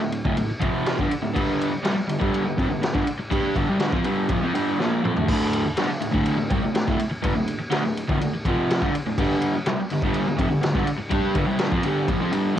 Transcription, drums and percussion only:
0.12 ride
0.25 kick
0.37 ride
0.61 kick, ride
0.86 snare, ride
0.99 kick
1.11 ride
1.36 kick, ride
1.61 ride
1.85 snare, ride
2.09 ride
2.21 kick
2.34 ride
2.58 kick, ride
2.83 snare, ride
2.95 kick
3.07 ride
3.32 kick, ride
3.56 kick, ride
3.80 snare, ride
3.93 kick
4.04 ride
4.29 kick, ride
4.55 ride
4.80 snare
5.05 mid tom
5.16 floor tom
5.28 kick, crash
5.53 ride
5.77 snare, ride
6.01 ride
6.14 kick
6.25 ride
6.50 kick, ride
6.75 snare, ride
6.88 kick
6.99 ride
7.24 kick, ride
7.48 ride
7.72 snare, ride
7.97 ride
8.09 kick
8.22 ride
8.45 kick, ride
8.71 snare, ride
8.82 kick
8.95 ride
9.18 kick, ride
9.42 ride
9.66 snare, ride
9.90 ride
10.02 kick
10.14 ride
10.39 kick, ride
10.63 snare, ride
10.75 kick
10.87 ride
11.11 kick, ride
11.35 kick, ride
11.59 snare, ride
11.72 kick
11.83 ride
12.08 kick, ride
12.33 ride

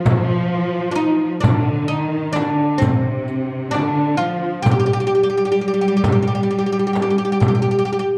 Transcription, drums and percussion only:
0.05 riq, darbuka dum, frame drum
0.98 riq
1.44 riq, frame drum, darbuka dum
2.36 riq, darbuka tek, frame drum
2.82 riq, darbuka dum, frame drum
3.28 riq, darbuka ka
3.73 riq, darbuka tek, frame drum
4.65 riq, darbuka dum, frame drum
5.58 riq, darbuka ka
6.04 riq, darbuka dum, frame drum
6.50 darbuka ka
6.96 riq, darbuka tek, frame drum
7.41 riq, darbuka dum, frame drum
7.87 riq

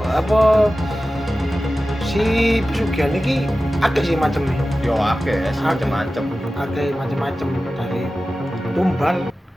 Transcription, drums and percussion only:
0.04 closed hi-hat
0.17 closed hi-hat, low bongo
0.29 closed hi-hat
0.41 closed hi-hat
0.54 closed hi-hat, low bongo
0.66 closed hi-hat
0.78 closed hi-hat
0.91 closed hi-hat, low bongo
1.03 closed hi-hat
1.15 closed hi-hat
1.27 closed hi-hat, low bongo
1.40 closed hi-hat
1.52 closed hi-hat
1.64 closed hi-hat, low bongo
1.77 closed hi-hat
1.89 closed hi-hat
2.01 closed hi-hat, low bongo
2.13 closed hi-hat
2.26 closed hi-hat
2.38 closed hi-hat, low bongo
2.50 closed hi-hat
2.63 closed hi-hat
2.75 closed hi-hat, low bongo
2.87 closed hi-hat
2.99 closed hi-hat
3.11 closed hi-hat, low bongo
3.24 closed hi-hat
3.36 closed hi-hat
3.49 closed hi-hat, low bongo
3.61 closed hi-hat
3.73 closed hi-hat
3.86 closed hi-hat, low bongo
3.98 closed hi-hat
4.10 closed hi-hat
4.23 closed hi-hat, low bongo
4.35 closed hi-hat
4.47 closed hi-hat
4.59 closed hi-hat, low bongo
4.72 closed hi-hat
4.84 closed hi-hat
4.96 closed hi-hat, low bongo
5.09 closed hi-hat
5.21 closed hi-hat
5.33 closed hi-hat, low bongo
5.46 closed hi-hat
5.58 closed hi-hat
5.70 closed hi-hat, low bongo
5.82 closed hi-hat

